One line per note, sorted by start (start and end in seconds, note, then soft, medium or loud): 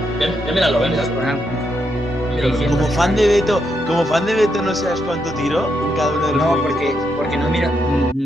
0.00 1.44 A#1 medium
0.00 1.45 A#2 medium
0.00 1.48 E4 medium
0.00 1.45 F#4 medium
0.00 0.41 F#4 medium
0.00 0.16 C#5 soft
0.00 1.45 C#5 medium
0.00 0.50 D5 medium
0.00 2.92 F#5 medium
0.25 0.65 C#5 soft
0.49 0.89 E4 soft
0.49 1.00 E5 medium
0.72 1.13 C#5 medium
0.97 1.38 F#4 soft
0.97 1.49 C#5 soft
1.22 1.47 C#5 soft
1.46 3.36 B1 medium
1.46 3.41 B1 medium
1.46 3.41 B2 medium
1.46 7.21 D4 medium
1.46 3.38 F#4 medium
1.46 7.21 B4 medium
1.46 1.97 D5 medium
1.71 2.11 B4 soft
1.95 2.35 F#4 soft
1.95 2.45 E5 medium
2.20 2.59 B4 medium
2.42 2.82 D4 soft
2.42 2.91 D5 medium
2.68 3.07 B4 medium
2.92 3.32 F#4 medium
2.92 3.40 F#5 medium
3.17 3.41 B4 medium
3.40 7.21 E1 medium
3.40 5.31 E2 medium
3.40 7.21 E2 medium
3.40 7.21 G4 medium
3.40 4.38 A5 medium
3.40 3.88 F#6 medium
3.64 4.04 B4 soft
3.86 4.28 G4 medium
3.86 4.12 E6 medium
4.12 4.52 B4 medium
4.12 4.39 D6 medium
4.35 4.76 D4 soft
4.35 4.63 C#6 medium
4.39 5.36 G5 medium
4.60 5.00 B4 soft
4.60 4.89 E6 medium
4.83 5.24 G4 medium
4.88 5.10 D6 medium
5.08 5.48 B4 soft
5.08 5.32 B5 medium
5.33 5.73 B2 soft
5.33 5.84 F#5 medium
5.33 6.78 C#6 medium
5.55 5.96 B4 medium
5.81 6.20 G4 soft
5.81 6.31 E5 medium
6.05 6.44 B4 medium
6.27 6.67 D4 medium
6.27 6.77 A5 medium
6.50 6.90 B4 medium
6.75 7.14 G4 medium
6.75 7.25 G5 medium
6.75 7.23 B5 medium
6.98 7.23 B4 medium
7.21 8.12 D#2 medium
7.21 8.12 B4 medium
7.21 8.12 A5 medium
7.25 8.12 D#2 medium
7.25 8.12 B3 medium
7.25 8.12 F#4 medium
7.25 7.72 F#5 medium
7.44 7.84 B4 soft
7.67 8.07 F#4 medium
7.72 8.12 D#5 medium
7.93 8.12 B4 medium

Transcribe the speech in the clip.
Voy a- voy a mirarlo, voy a 500 mirarlo. con algo, dice. Voy a mirarlo, 600. Como fan de Beto, como fan de Beto, ¿no sabes cuánto tiró en cada uno de los No, porque, movimientos? porque no miro, mm,